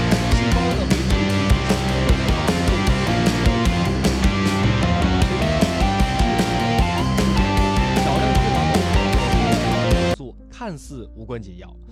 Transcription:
Already playing: A#1 A#2 F3 A#3
0.11 snare, crash
0.31 A#2 A#3 F4 A#4, kick, crash
0.51 F2 F3 C4 F4, kick, crash
0.71 C2 C3 G3, crash
0.90 C2 C3 G3, snare, crash
1.10 G2 G3 D4 G4, kick, crash
1.30 crash
1.49 C2 C3 G3 C4, kick, crash
1.69 snare, crash
1.88 crash
2.09 C2 C3 G3 C4, kick, crash
2.28 D#2 D#3 A#3 D#4, kick, crash
2.47 F2 F3 C4 F4, snare, crash
2.68 G2 G3 D4 G4, kick, crash
2.87 C2 C3 G3 C4, kick, crash
3.06 A#1 A#2 F3 A#3, crash
3.26 snare, crash
3.45 A#2 A#3 F4 A#4, kick, crash
3.65 F2 F3 C4 F4, kick, crash
3.85 C2 C3 G3, crash
4.04 C2 C3 G3, snare, crash
4.22 G2 G3 D4 G4, kick, crash
4.46 snare
4.63 C2 C3 G3 C4, high tom
4.82 F2 F3 C4 F4, mid tom
5.02 F#2 F#3 C#4 F#4, floor tom
5.21 C2 C3 G3 C4, kick, crash
5.40 D#2 D#3 A#3 D#4 E5, crash
5.60 F2 F3 C4 F4, snare, crash
5.80 G2 G3 D4 G4 G5, kick, crash
5.99 C2 C3 G3 C4, kick, crash
6.19 A#1 A#2 F3 A#3 G5, kick, crash
6.38 snare, crash
6.59 A#2 A#3 F4 A#4, crash
6.78 F2 F3 C4 F4, kick, crash
6.82 A5
6.97 C2 C3 G3 C6, crash
7.17 C2 C3 G3, snare, crash
7.37 G2 G3 D4 G4 A5, kick, crash
7.57 kick, crash
7.76 C2 C3 G3 C4, kick, crash
7.96 G5, snare, crash
8.16 crash
8.35 C2 C3 G3 C4, kick, crash
8.55 D#2 D#3 A#3 D#4, crash
8.74 F2 F3 C4 F4, snare, crash
8.93 G2 G3 D4 G4 A#5, kick, crash
9.06 G5
9.12 C2 C3 G3 C4, kick, crash
9.18 A#5
9.27 G5
9.32 A#1 A#2 F3 A#3, kick, crash
9.40 F#5
9.47 F5
9.52 snare, crash
9.56 D#5
9.65 G5
9.71 A#2 A#3 F4 A#4 D#5, crash
9.84 C5
9.91 F2 F3 C4 F4, kick, crash
9.95 C5
10.11 C3, crash

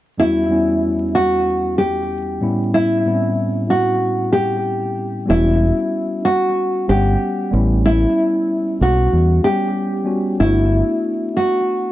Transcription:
0.18 E2 G3 B3 C#4 E4 F#4
0.50 E2 G3 B3 C#4 E4
1.15 F#4
1.78 G4
2.41 A2 G3 B3 C#4 E4
2.74 E4
3.05 A2 G3 B3 C4 E4
3.14 C#4
3.70 F#4
4.33 G4
5.26 G3 B3 C#4 E4 F#4
5.30 E1
6.25 F#4
6.88 G1 G3 B3 C#4 G4 F#5
7.51 A1 G3 B3 C#4 E4
7.86 E4
8.81 B1 F#4
9.13 E2
9.44 G3 B3 C#4 G4
10.04 G3 B3 C#4 F#4
10.40 G1 A3 B3 D4 E4 F#4
11.37 F#4

